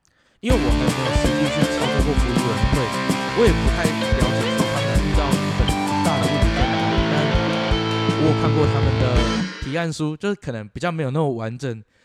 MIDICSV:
0, 0, Header, 1, 4, 480
1, 0, Start_track
1, 0, Tempo, 369458
1, 663, Time_signature, 4, 2, 24, 8
1, 12808, End_track
2, 0, Start_track
2, 0, Title_t, "Electric slide guitar"
2, 0, Program_c, 0, 29
2, 1384, Note_on_c, 0, 74, 111
2, 1620, Note_off_c, 0, 74, 0
2, 1628, Note_on_c, 0, 72, 92
2, 1863, Note_off_c, 0, 72, 0
2, 1868, Note_on_c, 0, 74, 90
2, 2084, Note_on_c, 0, 72, 100
2, 2103, Note_off_c, 0, 74, 0
2, 2321, Note_off_c, 0, 72, 0
2, 2337, Note_on_c, 0, 72, 82
2, 2579, Note_off_c, 0, 72, 0
2, 5223, Note_on_c, 0, 72, 127
2, 5464, Note_off_c, 0, 72, 0
2, 5502, Note_on_c, 0, 72, 87
2, 5724, Note_off_c, 0, 72, 0
2, 5752, Note_on_c, 0, 72, 93
2, 5969, Note_off_c, 0, 72, 0
2, 5995, Note_on_c, 0, 72, 100
2, 6191, Note_off_c, 0, 72, 0
2, 6196, Note_on_c, 0, 73, 94
2, 6429, Note_off_c, 0, 73, 0
2, 7391, Note_on_c, 0, 79, 111
2, 7625, Note_off_c, 0, 79, 0
2, 7639, Note_on_c, 0, 81, 94
2, 7868, Note_off_c, 0, 81, 0
2, 7868, Note_on_c, 0, 76, 92
2, 8071, Note_off_c, 0, 76, 0
2, 8086, Note_on_c, 0, 76, 98
2, 8331, Note_off_c, 0, 76, 0
2, 8525, Note_on_c, 0, 76, 75
2, 8530, Note_on_c, 0, 79, 85
2, 8733, Note_off_c, 0, 76, 0
2, 8748, Note_on_c, 0, 76, 79
2, 8751, Note_off_c, 0, 79, 0
2, 8766, Note_on_c, 0, 79, 86
2, 8972, Note_off_c, 0, 76, 0
2, 8982, Note_on_c, 0, 67, 77
2, 8987, Note_on_c, 0, 76, 96
2, 9029, Note_off_c, 0, 79, 0
2, 9247, Note_off_c, 0, 67, 0
2, 9258, Note_off_c, 0, 76, 0
2, 9262, Note_on_c, 0, 67, 63
2, 9272, Note_on_c, 0, 76, 83
2, 9479, Note_on_c, 0, 64, 68
2, 9498, Note_on_c, 0, 72, 87
2, 9506, Note_off_c, 0, 67, 0
2, 9521, Note_off_c, 0, 76, 0
2, 9725, Note_off_c, 0, 72, 0
2, 9733, Note_off_c, 0, 64, 0
2, 9741, Note_on_c, 0, 72, 95
2, 9754, Note_on_c, 0, 64, 76
2, 9991, Note_off_c, 0, 64, 0
2, 9995, Note_off_c, 0, 72, 0
2, 10027, Note_on_c, 0, 69, 83
2, 11785, Note_off_c, 0, 69, 0
2, 11919, Note_on_c, 0, 69, 102
2, 12116, Note_off_c, 0, 69, 0
2, 12808, End_track
3, 0, Start_track
3, 0, Title_t, "Distorted electric guitar"
3, 0, Program_c, 1, 30
3, 651, Note_on_c, 1, 57, 92
3, 653, Note_on_c, 1, 50, 86
3, 661, Note_on_c, 1, 62, 94
3, 907, Note_off_c, 1, 50, 0
3, 907, Note_off_c, 1, 57, 0
3, 908, Note_off_c, 1, 62, 0
3, 923, Note_on_c, 1, 50, 85
3, 923, Note_on_c, 1, 57, 83
3, 923, Note_on_c, 1, 62, 79
3, 1147, Note_off_c, 1, 50, 0
3, 1158, Note_off_c, 1, 57, 0
3, 1163, Note_on_c, 1, 50, 86
3, 1167, Note_off_c, 1, 62, 0
3, 1174, Note_on_c, 1, 57, 92
3, 1183, Note_on_c, 1, 62, 99
3, 1394, Note_off_c, 1, 50, 0
3, 1400, Note_off_c, 1, 62, 0
3, 1405, Note_off_c, 1, 57, 0
3, 1410, Note_on_c, 1, 50, 76
3, 1416, Note_on_c, 1, 62, 90
3, 1420, Note_on_c, 1, 57, 83
3, 1627, Note_off_c, 1, 57, 0
3, 1632, Note_off_c, 1, 50, 0
3, 1637, Note_off_c, 1, 62, 0
3, 1643, Note_on_c, 1, 57, 115
3, 1647, Note_on_c, 1, 50, 93
3, 1653, Note_on_c, 1, 62, 123
3, 1870, Note_off_c, 1, 50, 0
3, 1883, Note_off_c, 1, 57, 0
3, 1886, Note_on_c, 1, 50, 80
3, 1892, Note_off_c, 1, 62, 0
3, 1898, Note_on_c, 1, 57, 80
3, 1908, Note_on_c, 1, 62, 88
3, 2111, Note_off_c, 1, 57, 0
3, 2116, Note_off_c, 1, 50, 0
3, 2118, Note_off_c, 1, 62, 0
3, 2126, Note_on_c, 1, 57, 89
3, 2132, Note_on_c, 1, 50, 74
3, 2133, Note_on_c, 1, 62, 84
3, 2351, Note_off_c, 1, 50, 0
3, 2366, Note_off_c, 1, 62, 0
3, 2367, Note_on_c, 1, 50, 84
3, 2372, Note_off_c, 1, 57, 0
3, 2382, Note_on_c, 1, 62, 88
3, 2388, Note_on_c, 1, 57, 87
3, 2587, Note_off_c, 1, 50, 0
3, 2594, Note_off_c, 1, 62, 0
3, 2597, Note_off_c, 1, 57, 0
3, 2613, Note_on_c, 1, 48, 94
3, 2626, Note_on_c, 1, 55, 98
3, 2644, Note_on_c, 1, 60, 105
3, 2847, Note_off_c, 1, 48, 0
3, 2863, Note_off_c, 1, 55, 0
3, 2863, Note_on_c, 1, 48, 80
3, 2866, Note_off_c, 1, 60, 0
3, 2878, Note_on_c, 1, 55, 88
3, 2882, Note_on_c, 1, 60, 91
3, 3081, Note_off_c, 1, 48, 0
3, 3083, Note_off_c, 1, 55, 0
3, 3093, Note_off_c, 1, 60, 0
3, 3097, Note_on_c, 1, 48, 91
3, 3099, Note_on_c, 1, 55, 84
3, 3109, Note_on_c, 1, 60, 94
3, 3311, Note_off_c, 1, 48, 0
3, 3326, Note_on_c, 1, 48, 80
3, 3327, Note_off_c, 1, 55, 0
3, 3333, Note_off_c, 1, 60, 0
3, 3343, Note_on_c, 1, 55, 95
3, 3348, Note_on_c, 1, 60, 89
3, 3525, Note_off_c, 1, 48, 0
3, 3528, Note_off_c, 1, 60, 0
3, 3529, Note_off_c, 1, 55, 0
3, 3540, Note_on_c, 1, 48, 90
3, 3543, Note_on_c, 1, 60, 112
3, 3545, Note_on_c, 1, 55, 107
3, 3786, Note_off_c, 1, 48, 0
3, 3797, Note_off_c, 1, 55, 0
3, 3801, Note_on_c, 1, 48, 76
3, 3802, Note_off_c, 1, 60, 0
3, 3812, Note_on_c, 1, 55, 84
3, 3818, Note_on_c, 1, 60, 93
3, 4036, Note_off_c, 1, 48, 0
3, 4042, Note_off_c, 1, 55, 0
3, 4052, Note_on_c, 1, 48, 80
3, 4054, Note_off_c, 1, 60, 0
3, 4058, Note_on_c, 1, 55, 79
3, 4070, Note_on_c, 1, 60, 90
3, 4250, Note_off_c, 1, 48, 0
3, 4259, Note_off_c, 1, 60, 0
3, 4262, Note_off_c, 1, 55, 0
3, 4265, Note_on_c, 1, 48, 87
3, 4274, Note_on_c, 1, 60, 101
3, 4278, Note_on_c, 1, 55, 84
3, 4498, Note_off_c, 1, 48, 0
3, 4503, Note_off_c, 1, 60, 0
3, 4504, Note_off_c, 1, 55, 0
3, 4508, Note_on_c, 1, 45, 98
3, 4516, Note_on_c, 1, 57, 98
3, 4525, Note_on_c, 1, 52, 99
3, 4753, Note_off_c, 1, 45, 0
3, 4756, Note_off_c, 1, 52, 0
3, 4765, Note_off_c, 1, 57, 0
3, 4768, Note_on_c, 1, 45, 77
3, 4771, Note_on_c, 1, 52, 93
3, 4781, Note_on_c, 1, 57, 88
3, 4983, Note_off_c, 1, 45, 0
3, 4988, Note_off_c, 1, 52, 0
3, 4988, Note_off_c, 1, 57, 0
3, 4999, Note_on_c, 1, 45, 95
3, 5004, Note_on_c, 1, 52, 87
3, 5004, Note_on_c, 1, 57, 104
3, 5237, Note_off_c, 1, 45, 0
3, 5243, Note_off_c, 1, 52, 0
3, 5243, Note_off_c, 1, 57, 0
3, 5252, Note_on_c, 1, 45, 86
3, 5258, Note_on_c, 1, 52, 89
3, 5258, Note_on_c, 1, 57, 95
3, 5474, Note_off_c, 1, 45, 0
3, 5474, Note_off_c, 1, 52, 0
3, 5489, Note_on_c, 1, 45, 118
3, 5489, Note_on_c, 1, 52, 100
3, 5496, Note_off_c, 1, 57, 0
3, 5511, Note_on_c, 1, 57, 122
3, 5735, Note_off_c, 1, 45, 0
3, 5741, Note_off_c, 1, 52, 0
3, 5751, Note_on_c, 1, 45, 88
3, 5757, Note_on_c, 1, 52, 96
3, 5759, Note_off_c, 1, 57, 0
3, 5774, Note_on_c, 1, 57, 91
3, 5971, Note_off_c, 1, 45, 0
3, 5982, Note_off_c, 1, 52, 0
3, 5986, Note_on_c, 1, 45, 83
3, 5991, Note_off_c, 1, 57, 0
3, 5997, Note_on_c, 1, 52, 75
3, 6007, Note_on_c, 1, 57, 80
3, 6191, Note_off_c, 1, 45, 0
3, 6200, Note_off_c, 1, 52, 0
3, 6206, Note_off_c, 1, 57, 0
3, 6207, Note_on_c, 1, 45, 82
3, 6215, Note_on_c, 1, 52, 85
3, 6222, Note_on_c, 1, 57, 96
3, 6428, Note_off_c, 1, 45, 0
3, 6432, Note_off_c, 1, 52, 0
3, 6435, Note_off_c, 1, 57, 0
3, 6469, Note_on_c, 1, 43, 100
3, 6476, Note_on_c, 1, 50, 104
3, 6487, Note_on_c, 1, 55, 120
3, 6656, Note_off_c, 1, 43, 0
3, 6659, Note_off_c, 1, 50, 0
3, 6672, Note_on_c, 1, 43, 76
3, 6675, Note_on_c, 1, 50, 80
3, 6678, Note_off_c, 1, 55, 0
3, 6694, Note_on_c, 1, 55, 82
3, 6878, Note_off_c, 1, 43, 0
3, 6894, Note_on_c, 1, 43, 92
3, 6902, Note_off_c, 1, 50, 0
3, 6906, Note_off_c, 1, 55, 0
3, 6917, Note_on_c, 1, 50, 95
3, 6922, Note_on_c, 1, 55, 88
3, 7141, Note_off_c, 1, 43, 0
3, 7155, Note_off_c, 1, 50, 0
3, 7156, Note_on_c, 1, 43, 95
3, 7166, Note_off_c, 1, 55, 0
3, 7171, Note_on_c, 1, 50, 96
3, 7182, Note_on_c, 1, 55, 97
3, 7399, Note_off_c, 1, 43, 0
3, 7400, Note_off_c, 1, 50, 0
3, 7408, Note_off_c, 1, 55, 0
3, 7415, Note_on_c, 1, 43, 109
3, 7416, Note_on_c, 1, 50, 107
3, 7423, Note_on_c, 1, 55, 115
3, 7657, Note_off_c, 1, 43, 0
3, 7668, Note_off_c, 1, 50, 0
3, 7672, Note_off_c, 1, 55, 0
3, 7672, Note_on_c, 1, 43, 78
3, 7684, Note_on_c, 1, 50, 89
3, 7693, Note_on_c, 1, 55, 86
3, 7874, Note_off_c, 1, 43, 0
3, 7886, Note_off_c, 1, 50, 0
3, 7890, Note_on_c, 1, 43, 88
3, 7896, Note_off_c, 1, 55, 0
3, 7902, Note_on_c, 1, 50, 87
3, 7911, Note_on_c, 1, 55, 94
3, 8124, Note_off_c, 1, 43, 0
3, 8130, Note_off_c, 1, 50, 0
3, 8136, Note_off_c, 1, 55, 0
3, 8140, Note_on_c, 1, 43, 78
3, 8145, Note_on_c, 1, 50, 95
3, 8152, Note_on_c, 1, 55, 96
3, 8327, Note_off_c, 1, 50, 0
3, 8332, Note_on_c, 1, 45, 94
3, 8350, Note_off_c, 1, 55, 0
3, 8351, Note_off_c, 1, 43, 0
3, 8355, Note_on_c, 1, 52, 99
3, 8396, Note_on_c, 1, 57, 119
3, 11877, Note_off_c, 1, 45, 0
3, 11882, Note_on_c, 1, 45, 102
3, 11920, Note_off_c, 1, 52, 0
3, 11925, Note_on_c, 1, 52, 110
3, 11937, Note_off_c, 1, 57, 0
3, 11943, Note_on_c, 1, 57, 110
3, 12104, Note_off_c, 1, 45, 0
3, 12126, Note_off_c, 1, 52, 0
3, 12134, Note_off_c, 1, 57, 0
3, 12808, End_track
4, 0, Start_track
4, 0, Title_t, "Drums"
4, 641, Note_on_c, 9, 46, 59
4, 652, Note_on_c, 9, 36, 105
4, 652, Note_on_c, 9, 38, 100
4, 669, Note_on_c, 9, 82, 81
4, 771, Note_off_c, 9, 46, 0
4, 781, Note_off_c, 9, 38, 0
4, 782, Note_off_c, 9, 36, 0
4, 799, Note_off_c, 9, 82, 0
4, 895, Note_on_c, 9, 36, 85
4, 920, Note_on_c, 9, 82, 67
4, 1016, Note_off_c, 9, 82, 0
4, 1016, Note_on_c, 9, 82, 27
4, 1025, Note_off_c, 9, 36, 0
4, 1133, Note_on_c, 9, 46, 68
4, 1143, Note_on_c, 9, 38, 116
4, 1146, Note_off_c, 9, 82, 0
4, 1159, Note_on_c, 9, 82, 89
4, 1263, Note_off_c, 9, 46, 0
4, 1273, Note_off_c, 9, 38, 0
4, 1289, Note_off_c, 9, 82, 0
4, 1500, Note_on_c, 9, 36, 97
4, 1606, Note_on_c, 9, 46, 67
4, 1616, Note_on_c, 9, 38, 118
4, 1619, Note_off_c, 9, 36, 0
4, 1619, Note_on_c, 9, 36, 99
4, 1622, Note_on_c, 9, 82, 86
4, 1736, Note_off_c, 9, 46, 0
4, 1746, Note_off_c, 9, 38, 0
4, 1749, Note_off_c, 9, 36, 0
4, 1752, Note_off_c, 9, 82, 0
4, 1887, Note_on_c, 9, 82, 68
4, 2017, Note_off_c, 9, 82, 0
4, 2096, Note_on_c, 9, 46, 68
4, 2107, Note_on_c, 9, 38, 121
4, 2120, Note_on_c, 9, 82, 83
4, 2226, Note_off_c, 9, 46, 0
4, 2231, Note_off_c, 9, 82, 0
4, 2231, Note_on_c, 9, 82, 27
4, 2237, Note_off_c, 9, 38, 0
4, 2351, Note_off_c, 9, 82, 0
4, 2351, Note_on_c, 9, 82, 73
4, 2481, Note_off_c, 9, 82, 0
4, 2583, Note_on_c, 9, 36, 108
4, 2584, Note_on_c, 9, 46, 53
4, 2595, Note_on_c, 9, 38, 94
4, 2596, Note_on_c, 9, 82, 78
4, 2713, Note_off_c, 9, 36, 0
4, 2714, Note_off_c, 9, 46, 0
4, 2725, Note_off_c, 9, 38, 0
4, 2725, Note_off_c, 9, 82, 0
4, 2824, Note_on_c, 9, 36, 96
4, 2838, Note_on_c, 9, 82, 69
4, 2954, Note_off_c, 9, 36, 0
4, 2964, Note_off_c, 9, 82, 0
4, 2964, Note_on_c, 9, 82, 26
4, 3062, Note_on_c, 9, 46, 66
4, 3072, Note_on_c, 9, 38, 121
4, 3094, Note_off_c, 9, 82, 0
4, 3097, Note_on_c, 9, 82, 92
4, 3192, Note_off_c, 9, 46, 0
4, 3202, Note_off_c, 9, 38, 0
4, 3227, Note_off_c, 9, 82, 0
4, 3336, Note_on_c, 9, 82, 66
4, 3421, Note_on_c, 9, 36, 93
4, 3465, Note_off_c, 9, 82, 0
4, 3540, Note_off_c, 9, 36, 0
4, 3540, Note_on_c, 9, 36, 98
4, 3541, Note_on_c, 9, 46, 65
4, 3551, Note_on_c, 9, 38, 116
4, 3567, Note_on_c, 9, 82, 82
4, 3669, Note_off_c, 9, 36, 0
4, 3671, Note_off_c, 9, 46, 0
4, 3681, Note_off_c, 9, 38, 0
4, 3697, Note_off_c, 9, 82, 0
4, 3799, Note_on_c, 9, 82, 78
4, 3929, Note_off_c, 9, 82, 0
4, 4011, Note_on_c, 9, 46, 60
4, 4021, Note_on_c, 9, 38, 115
4, 4031, Note_on_c, 9, 82, 106
4, 4141, Note_off_c, 9, 46, 0
4, 4151, Note_off_c, 9, 38, 0
4, 4161, Note_off_c, 9, 82, 0
4, 4165, Note_on_c, 9, 82, 30
4, 4295, Note_off_c, 9, 82, 0
4, 4505, Note_on_c, 9, 46, 56
4, 4505, Note_on_c, 9, 82, 97
4, 4511, Note_on_c, 9, 36, 110
4, 4515, Note_on_c, 9, 38, 103
4, 4635, Note_off_c, 9, 46, 0
4, 4635, Note_off_c, 9, 82, 0
4, 4641, Note_off_c, 9, 36, 0
4, 4645, Note_off_c, 9, 38, 0
4, 4753, Note_on_c, 9, 36, 90
4, 4769, Note_on_c, 9, 82, 81
4, 4876, Note_off_c, 9, 82, 0
4, 4876, Note_on_c, 9, 82, 32
4, 4883, Note_off_c, 9, 36, 0
4, 4991, Note_on_c, 9, 46, 62
4, 4995, Note_off_c, 9, 82, 0
4, 4995, Note_on_c, 9, 82, 103
4, 5002, Note_on_c, 9, 38, 127
4, 5121, Note_off_c, 9, 46, 0
4, 5125, Note_off_c, 9, 82, 0
4, 5132, Note_off_c, 9, 38, 0
4, 5239, Note_on_c, 9, 82, 79
4, 5356, Note_on_c, 9, 36, 95
4, 5369, Note_off_c, 9, 82, 0
4, 5461, Note_on_c, 9, 82, 99
4, 5476, Note_on_c, 9, 46, 62
4, 5478, Note_off_c, 9, 36, 0
4, 5478, Note_on_c, 9, 36, 96
4, 5486, Note_on_c, 9, 38, 106
4, 5591, Note_off_c, 9, 82, 0
4, 5606, Note_off_c, 9, 46, 0
4, 5607, Note_off_c, 9, 36, 0
4, 5616, Note_off_c, 9, 38, 0
4, 5719, Note_on_c, 9, 82, 82
4, 5848, Note_off_c, 9, 82, 0
4, 5950, Note_on_c, 9, 82, 100
4, 5966, Note_on_c, 9, 46, 69
4, 5977, Note_on_c, 9, 38, 112
4, 6058, Note_off_c, 9, 82, 0
4, 6058, Note_on_c, 9, 82, 29
4, 6096, Note_off_c, 9, 46, 0
4, 6107, Note_off_c, 9, 38, 0
4, 6187, Note_off_c, 9, 82, 0
4, 6187, Note_on_c, 9, 82, 83
4, 6317, Note_off_c, 9, 82, 0
4, 6432, Note_on_c, 9, 82, 90
4, 6436, Note_on_c, 9, 36, 101
4, 6442, Note_on_c, 9, 46, 51
4, 6452, Note_on_c, 9, 38, 107
4, 6562, Note_off_c, 9, 82, 0
4, 6566, Note_off_c, 9, 36, 0
4, 6572, Note_off_c, 9, 46, 0
4, 6582, Note_off_c, 9, 38, 0
4, 6678, Note_on_c, 9, 36, 86
4, 6683, Note_on_c, 9, 82, 79
4, 6808, Note_off_c, 9, 36, 0
4, 6813, Note_off_c, 9, 82, 0
4, 6909, Note_on_c, 9, 82, 107
4, 6913, Note_on_c, 9, 46, 68
4, 6924, Note_on_c, 9, 38, 126
4, 7039, Note_off_c, 9, 82, 0
4, 7043, Note_off_c, 9, 46, 0
4, 7047, Note_on_c, 9, 82, 32
4, 7054, Note_off_c, 9, 38, 0
4, 7177, Note_off_c, 9, 82, 0
4, 7270, Note_on_c, 9, 36, 100
4, 7383, Note_on_c, 9, 46, 62
4, 7391, Note_off_c, 9, 36, 0
4, 7391, Note_on_c, 9, 36, 105
4, 7393, Note_on_c, 9, 38, 120
4, 7398, Note_on_c, 9, 82, 102
4, 7513, Note_off_c, 9, 46, 0
4, 7519, Note_off_c, 9, 82, 0
4, 7519, Note_on_c, 9, 82, 34
4, 7521, Note_off_c, 9, 36, 0
4, 7523, Note_off_c, 9, 38, 0
4, 7625, Note_off_c, 9, 82, 0
4, 7625, Note_on_c, 9, 82, 91
4, 7750, Note_off_c, 9, 82, 0
4, 7750, Note_on_c, 9, 82, 30
4, 7854, Note_off_c, 9, 82, 0
4, 7854, Note_on_c, 9, 82, 116
4, 7873, Note_on_c, 9, 38, 71
4, 7984, Note_off_c, 9, 82, 0
4, 8003, Note_off_c, 9, 38, 0
4, 8005, Note_on_c, 9, 82, 31
4, 8095, Note_off_c, 9, 82, 0
4, 8095, Note_on_c, 9, 82, 90
4, 8110, Note_on_c, 9, 38, 93
4, 8225, Note_off_c, 9, 82, 0
4, 8227, Note_on_c, 9, 82, 30
4, 8240, Note_off_c, 9, 38, 0
4, 8338, Note_on_c, 9, 49, 83
4, 8342, Note_off_c, 9, 82, 0
4, 8342, Note_on_c, 9, 82, 73
4, 8346, Note_on_c, 9, 36, 95
4, 8468, Note_off_c, 9, 49, 0
4, 8472, Note_off_c, 9, 82, 0
4, 8476, Note_off_c, 9, 36, 0
4, 8586, Note_on_c, 9, 36, 69
4, 8588, Note_on_c, 9, 49, 46
4, 8716, Note_off_c, 9, 36, 0
4, 8718, Note_off_c, 9, 49, 0
4, 8826, Note_on_c, 9, 57, 49
4, 8956, Note_off_c, 9, 57, 0
4, 9065, Note_on_c, 9, 36, 63
4, 9065, Note_on_c, 9, 49, 42
4, 9195, Note_off_c, 9, 36, 0
4, 9195, Note_off_c, 9, 49, 0
4, 9321, Note_on_c, 9, 57, 49
4, 9451, Note_off_c, 9, 57, 0
4, 9540, Note_on_c, 9, 36, 70
4, 9550, Note_on_c, 9, 49, 51
4, 9670, Note_off_c, 9, 36, 0
4, 9680, Note_off_c, 9, 49, 0
4, 9783, Note_on_c, 9, 57, 58
4, 9913, Note_off_c, 9, 57, 0
4, 10018, Note_on_c, 9, 36, 59
4, 10018, Note_on_c, 9, 49, 47
4, 10148, Note_off_c, 9, 36, 0
4, 10148, Note_off_c, 9, 49, 0
4, 10274, Note_on_c, 9, 57, 50
4, 10404, Note_off_c, 9, 57, 0
4, 10505, Note_on_c, 9, 38, 95
4, 10635, Note_off_c, 9, 38, 0
4, 10745, Note_on_c, 9, 48, 97
4, 10875, Note_off_c, 9, 48, 0
4, 10981, Note_on_c, 9, 48, 91
4, 11111, Note_off_c, 9, 48, 0
4, 11228, Note_on_c, 9, 47, 103
4, 11358, Note_off_c, 9, 47, 0
4, 11473, Note_on_c, 9, 45, 107
4, 11603, Note_off_c, 9, 45, 0
4, 11698, Note_on_c, 9, 43, 108
4, 11828, Note_off_c, 9, 43, 0
4, 11897, Note_on_c, 9, 36, 112
4, 11902, Note_on_c, 9, 49, 107
4, 11913, Note_on_c, 9, 38, 105
4, 12026, Note_off_c, 9, 36, 0
4, 12032, Note_off_c, 9, 49, 0
4, 12043, Note_off_c, 9, 38, 0
4, 12808, End_track
0, 0, End_of_file